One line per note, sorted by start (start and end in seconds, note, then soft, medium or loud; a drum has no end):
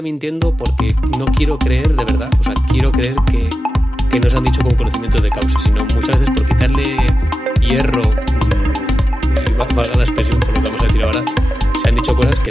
0.42 0.46 C4 loud
0.42 12.46 C4 medium
0.42 12.46 D#4 medium
0.42 kick loud
0.58 12.46 G4 medium
0.66 0.74 C2 loud
0.66 8.30 G5 medium
0.66 closed hi-hat medium
0.66 low woodblock soft
0.79 0.92 C2 loud
0.79 0.82 C4 loud
0.79 mid tom medium
0.79 high woodblock medium
0.89 kick loud
1.03 1.09 C2 medium
1.03 1.05 D#4 medium
1.13 closed hi-hat medium
1.13 low woodblock medium
1.27 1.40 G1 medium
1.27 1.30 C4 loud
1.32 12.46 C5 medium
1.37 kick loud
1.37 high woodblock medium
1.51 low woodblock soft
1.61 1.77 C2 medium
1.61 1.63 C4 loud
1.61 closed hi-hat medium
1.85 1.87 D#4 medium
1.85 kick loud
1.99 high woodblock medium
1.99 low woodblock medium
2.08 2.17 C2 medium
2.08 2.13 C4 loud
2.08 closed hi-hat medium
2.32 kick loud
2.32 low woodblock soft
2.46 2.48 C4 loud
2.56 2.64 C2 loud
2.56 closed hi-hat medium
2.56 high woodblock medium
2.70 2.83 C2 loud
2.70 2.72 D#4 medium
2.70 mid tom medium
2.80 kick loud
2.80 low woodblock medium
2.94 3.00 C2 medium
2.94 2.97 C4 loud
3.04 closed hi-hat medium
3.18 3.30 G1 medium
3.18 high woodblock medium
3.18 low woodblock soft
3.27 3.30 C4 loud
3.27 kick loud
3.41 3.47 D#2 medium
3.51 3.54 D#4 medium
3.51 closed hi-hat medium
3.65 low woodblock medium
3.75 3.83 D2 medium
3.75 3.79 C4 loud
3.75 kick loud
3.75 high woodblock medium
3.99 4.07 G1 medium
3.99 closed hi-hat medium
3.99 low woodblock soft
4.13 4.15 C4 loud
4.23 kick loud
4.37 4.39 D#4 medium
4.37 high woodblock medium
4.46 4.55 C2 loud
4.46 closed hi-hat medium
4.46 low woodblock medium
4.60 4.73 C2 loud
4.60 4.63 C4 loud
4.60 mid tom medium
4.70 kick loud
4.84 4.90 C2 medium
4.84 low woodblock soft
4.94 4.97 C4 loud
4.94 closed hi-hat loud
4.94 high woodblock medium
5.08 5.21 G1 medium
5.18 5.20 D#4 medium
5.18 kick loud
5.32 low woodblock medium
5.42 5.58 C2 medium
5.42 5.46 C4 loud
5.42 closed hi-hat medium
5.56 high woodblock medium
5.66 kick loud
5.66 low woodblock soft
5.79 5.81 C4 loud
5.89 5.98 C2 medium
5.89 closed hi-hat medium
6.03 6.05 D#4 medium
6.13 kick loud
6.13 high woodblock medium
6.13 low woodblock medium
6.27 6.30 C4 loud
6.37 6.45 C2 loud
6.37 closed hi-hat medium
6.51 6.64 C2 loud
6.51 mid tom medium
6.51 low woodblock soft
6.61 6.63 C4 loud
6.61 kick loud
6.75 6.81 C2 medium
6.75 high woodblock medium
6.85 6.87 D#4 medium
6.85 closed hi-hat medium
6.98 7.11 G1 medium
6.98 low woodblock medium
7.08 7.13 C4 loud
7.08 kick loud
7.22 7.28 D#2 medium
7.32 7.36 D#4 medium
7.32 closed hi-hat medium
7.32 high woodblock medium
7.32 low woodblock soft
7.46 7.49 C5 medium
7.56 7.64 D2 medium
7.56 kick loud
7.70 7.74 A#3 loud
7.80 7.88 G1 medium
7.80 7.86 C4 loud
7.80 closed hi-hat medium
7.80 low woodblock medium
7.94 7.96 C4 loud
7.94 high woodblock medium
8.04 8.08 C4 loud
8.04 kick loud
8.04 closed hi-hat soft
8.18 high bongo soft
8.27 8.36 C2 loud
8.27 12.46 C6 medium
8.27 closed hi-hat medium
8.27 low woodblock soft
8.41 8.54 C2 loud
8.41 8.44 D#4 medium
8.41 closed hi-hat soft
8.41 mid tom medium
8.41 high woodblock medium
8.51 kick loud
8.51 cross-stick medium
8.51 closed hi-hat soft
8.51 high bongo medium
8.65 8.71 C2 medium
8.65 8.67 D#4 medium
8.75 closed hi-hat medium
8.75 low woodblock medium
8.89 9.02 G1 medium
8.89 8.92 C4 loud
8.89 closed hi-hat soft
8.99 kick loud
8.99 closed hi-hat soft
8.99 high bongo soft
8.99 high woodblock medium
9.13 low woodblock soft
9.23 9.39 C2 medium
9.23 9.27 D#4 medium
9.23 closed hi-hat medium
9.37 closed hi-hat soft
9.37 high bongo medium
9.46 9.49 D#4 medium
9.46 kick loud
9.46 cross-stick medium
9.46 closed hi-hat soft
9.60 high woodblock medium
9.60 low woodblock medium
9.70 9.79 C2 medium
9.70 9.74 C4 loud
9.70 closed hi-hat medium
9.84 closed hi-hat soft
9.84 high bongo soft
9.94 kick loud
9.94 closed hi-hat soft
9.94 low woodblock soft
10.08 10.11 D#4 medium
10.18 10.26 C2 loud
10.18 closed hi-hat medium
10.18 high bongo medium
10.18 high woodblock medium
10.32 10.45 C2 loud
10.32 10.34 D#4 medium
10.32 closed hi-hat soft
10.32 mid tom medium
10.42 kick loud
10.42 cross-stick medium
10.42 closed hi-hat soft
10.42 low woodblock medium
10.56 10.62 C2 medium
10.56 10.59 C4 loud
10.66 closed hi-hat medium
10.66 high bongo soft
10.79 10.92 G1 medium
10.79 closed hi-hat medium
10.79 high woodblock medium
10.79 low woodblock soft
10.89 10.94 D#4 medium
10.89 kick loud
10.89 closed hi-hat soft
11.03 11.09 D#2 medium
11.03 high bongo medium
11.13 11.16 D#4 medium
11.13 closed hi-hat medium
11.27 closed hi-hat medium
11.27 low woodblock medium
11.37 11.45 D2 medium
11.37 11.41 C4 loud
11.37 kick loud
11.37 cross-stick medium
11.37 closed hi-hat soft
11.37 high woodblock medium
11.51 high bongo soft
11.61 11.69 G1 medium
11.61 closed hi-hat medium
11.61 low woodblock soft
11.75 11.78 D#4 medium
11.75 closed hi-hat medium
11.85 kick loud
11.85 closed hi-hat soft
11.85 high bongo medium
11.98 12.01 D#4 medium
11.98 high woodblock medium
12.08 12.17 C2 loud
12.08 closed hi-hat medium
12.08 low woodblock medium
12.22 12.35 C2 loud
12.22 12.25 C4 loud
12.22 closed hi-hat medium
12.22 mid tom medium
12.32 kick loud
12.32 cross-stick medium
12.32 closed hi-hat soft
12.32 high bongo soft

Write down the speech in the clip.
mintiendo porque no quiero creer de verdad, o sea, quiero creer que que no se han dicho con conocimiento de causa, sino muchas veces por quitarle hierro, mm, y valga la expresión por lo que vamos a decir ahora, se han dicho cosas que